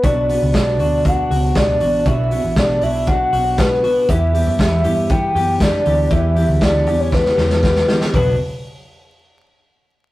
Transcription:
<<
  \new Staff \with { instrumentName = "Soft synth lead" } { \time 4/4 \key b \minor \tempo 4 = 119 d''4 d''4 fis''4 d''4 | e''4 d''8 e''8 fis''4 b'4 | e''4 e''4 g''4 d''4 | e''4 d''8. cis''16 b'4 b'8. r16 |
b'8 r2. r8 | }
  \new Staff \with { instrumentName = "Clean electric guitar" } { \time 4/4 \key b \minor <b, fis'>8 b8 d'8 fis'8 d'8 fis'8 b8 fis'8 | <b, fis'>8 b8 d'8 fis'8 d'8 fis'8 b8 fis'8 | <e, g'>8 g8 b8 g'8 b8 g'8 g8 g'8 | <e, g'>8 g8 b8 g'8 b8 g'8 g8 g'8 |
<b, fis b d' fis'>8 r2. r8 | }
  \new Staff \with { instrumentName = "Steel-string acoustic guitar" } { \time 4/4 \key b \minor <b, fis b d' fis'>8 <b d' fis'>8 <b, fis b d' fis'>8 <b d' fis'>8 <fis b d' fis'>8 <b d' fis'>8 <b, fis b d' fis'>8 <b d' fis'>8 | <b, fis b d' fis'>8 <b d' fis'>8 <b, fis b d' fis'>8 <b d' fis'>8 <fis b d' fis'>8 <b d' fis'>8 <b, fis b d' fis'>8 <b d' fis'>8 | <e b e' g'>8 <b e' g'>8 <e b e' g'>8 <b e' g'>8 <e b e' g'>8 <b e' g'>8 <e b e' g'>8 <b e' g'>8 | <e b e' g'>8 <b e' g'>8 <e b e' g'>8 <b e' g'>8 <e b e' g'>8 <b e' g'>8 <e b e' g'>8 <b e' g'>8 |
<b, fis b d' fis'>8 r2. r8 | }
  \new Staff \with { instrumentName = "Picked electric bass" } { \clef bass \time 4/4 \key b \minor b,,8. cis,16 b,,8 d,4 cis,4 a,,8 | b,,8. a,,8. b,,4 b,,4 r8 | e,8. fis,16 e,8 g,4 fis,4 d,8 | e,8. d,8. e,4 e,4 r8 |
b,,8 r2. r8 | }
  \new DrumStaff \with { instrumentName = "Drums" } \drummode { \time 4/4 <hh bd>8 hho8 <hh bd sn>8 hho8 <hh bd>8 hho8 <hh bd sn>8 hho8 | <hh bd>8 hho8 <hh bd sn>8 hho8 <hh bd>8 hho8 <hh bd sn>8 hho8 | <hh bd>8 hho8 <hh bd sn>8 hho8 <hh bd>8 hho8 <hh bd sn>8 hho8 | <hh bd>8 hho8 <hh bd sn>8 hho8 <bd sn>16 sn16 sn16 sn16 <bd sn>16 sn16 sn16 sn16 |
<hho bd tomfh>4 r4 r4 r4 | }
>>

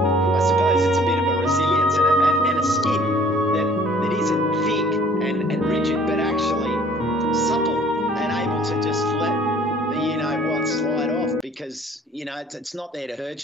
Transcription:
<<
  \new Staff \with { instrumentName = "Flute" } { \time 4/4 \key gis \minor \tempo 4 = 85 ais''2 dis'''2 | cis'''4. b''2 r8 | dis''8 g''8 cis'''8 b''8 ais''4. g''8 | gis''2. r4 | }
  \new Staff \with { instrumentName = "Clarinet" } { \time 4/4 \key gis \minor r1 | r1 | r1 | r4 fis'8 gis'8 dis''8 cis''8 b'4 | }
  \new Staff \with { instrumentName = "Cor anglais" } { \time 4/4 \key gis \minor ais'2 dis''2 | cis''4. b'2 r8 | dis'8 g'8 cis''8 b'8 ais'4. g'8 | gis'2. r4 | }
  \new Staff \with { instrumentName = "Harp" } { \time 4/4 \key gis \minor <fis, ais fis' cis''>1 | <gis, gis dis' gis'>1 | <dis g dis' g'>1 | <gis, b dis' gis'>1 | }
  \new Staff \with { instrumentName = "Felt piano" } { \time 4/4 \key gis \minor \tuplet 3/2 { fis,8 fis'8 ais'8 cis'8 b8 cis'8 cis8 fis'8 ais'8 cis'8 b8 cis'8 } | \tuplet 3/2 { gis,8 dis'8 gis'8 gis8 fis8 gis8 dis8 dis'8 gis'8 gis8 fis8 gis8 } | \tuplet 3/2 { dis,8 dis'8 g'8 ais8 gis8 ais8 ais,8 dis'8 g'8 ais8 gis8 ais8 } | \tuplet 3/2 { gis,8 dis'8 gis'8 b8 ais8 b8 dis8 dis'8 gis'8 b8 ais8 b8 } | }
>>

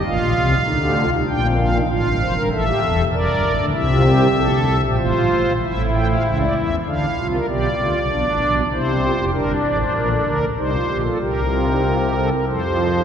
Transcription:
<<
  \new Staff \with { instrumentName = "Pipe organ" } { \time 3/4 \key f \mixolydian \tempo 4 = 97 << { f''2 g''8 f''8 | f''4 e''4 d''4 | e''2 c''4 | e''8 g''16 f''16 e''16 d''16 e''8 f''8. bes'16 |
d''2 c''4 | bes'8 d''16 c''16 bes'16 a'16 bes'8 c''8. f'16 | bes'2 c''4 | } \\ { f'4 ees'16 g'16 f'16 ees'16 d'16 c'16 d'16 ees'16 | f'8 c''16 bes'16 a'16 g'16 a'8 bes'8. d'16 | e'16 f'16 g'8 a'8. g'16 f'4 | e'2 d'8 f'8 |
g'8 f'8 d'4 e'8 f'16 g'16 | d'2 ees'16 f'16 g'16 a'16 | g'8 f'16 ees'16 f'16 g'16 a'16 bes'16 a'16 g'16 f'16 ees'16 | } >> }
  \new Staff \with { instrumentName = "Pipe organ" } { \clef bass \time 3/4 \key f \mixolydian <a,, a,>16 <bes,, bes,>16 <c, c>8 <d, d>8. <c, c>16 <bes,, bes,>4 | <a,, a,>16 <g,, g,>16 <f,, f,>16 <g,, g,>16 <a,, a,>8 <e,, e,>8 <f,, f,>16 <g,, g,>16 <a,, a,>16 <d, d>16 | <c, c>4 <bes,, bes,>16 <d, d>16 <c, c>16 <bes,, bes,>16 <a,, a,>16 <g,, g,>16 <a,, a,>16 <bes,, bes,>16 | <a,, a,>4 <cis, cis>8 <e, e>8 <d, d>8 <c, c>8 |
<b,, b,>8 <d, d>16 <c, c>16 <b,, b,>16 <a,, a,>16 <b,, b,>8 <c, c>8. <f,, f,>16 | <g,, g,>8 <a,, a,>8 <bes,, bes,>8 <d, d>8 <c, c>8 <bes,, bes,>8 | <c, c>2 <f, f>4 | }
>>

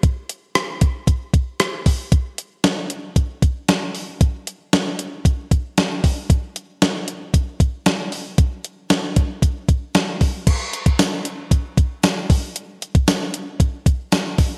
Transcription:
\new DrumStaff \with { instrumentName = "Drums" } \drummode { \time 4/4 \tempo 4 = 115 <hh bd>8 hh8 <hh ss>8 <hh bd>8 <hh bd>8 <hh bd>8 <hh ss>8 <hho bd>8 | <hh bd>8 hh8 <hh sn>8 hh8 <hh bd>8 <hh bd>8 <hh sn>8 hho8 | <hh bd>8 hh8 <hh sn>8 hh8 <hh bd>8 <hh bd>8 <hh sn>8 <hho bd>8 | <hh bd>8 hh8 <hh sn>8 hh8 <hh bd>8 <hh bd>8 <hh sn>8 hho8 |
<hh bd>8 hh8 <hh sn>8 <hh bd>8 <hh bd>8 <hh bd>8 <hh sn>8 <hho bd>8 | <cymc hh bd>8 hh16 <hh bd>16 <hh sn tamb>8 hh8 <hh bd>8 <hh bd>8 <hh sn tamb>8 <hho bd>8 | hh8 hh16 <hh bd>16 <hh sn tamb>8 hh8 <hh bd>8 <hh bd>8 <hh sn tamb>8 <hho bd>8 | }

